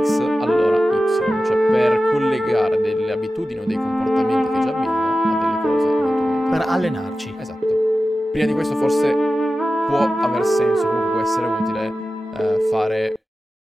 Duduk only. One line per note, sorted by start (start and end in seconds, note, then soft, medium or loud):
0.00 0.52 D4 medium
0.50 0.91 F4 medium
0.90 1.20 G4 medium
1.21 1.33 C5 medium
1.31 2.88 A4 loud
3.69 4.83 C4 medium
4.85 5.67 E4 medium
5.65 6.06 D4 medium
6.04 6.93 C4 medium
8.41 9.62 D4 medium
9.61 10.42 E4 medium
10.41 10.82 G4 medium
10.81 11.99 E4 medium